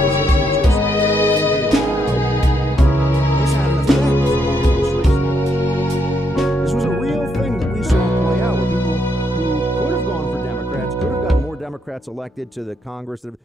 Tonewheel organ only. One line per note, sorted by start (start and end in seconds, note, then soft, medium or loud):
0.00 0.63 D#3 soft
0.00 0.64 C#4 soft
0.00 0.64 E4 soft
0.00 0.67 G4 medium
0.64 2.74 D#3 medium
0.64 2.74 G#3 medium
0.64 2.74 B3 medium
0.64 2.74 G#4 medium
2.79 3.88 E3 medium
2.79 3.88 G#3 medium
2.79 3.87 C#4 medium
2.79 2.85 G4 medium
2.85 3.91 G#4 medium
3.88 5.05 F3 soft
3.88 5.05 B3 soft
3.88 5.03 C#4 soft
3.88 3.95 G4 soft
3.95 5.08 G#4 medium
5.04 7.86 F#3 medium
5.04 7.86 A#3 medium
5.04 7.85 C#4 medium
5.04 7.85 A#4 medium
6.84 7.31 G#5 medium
7.35 7.86 F#5 soft
7.90 11.39 F#3 medium
7.90 11.38 B3 medium
7.90 11.38 D#4 medium
7.90 11.38 B4 medium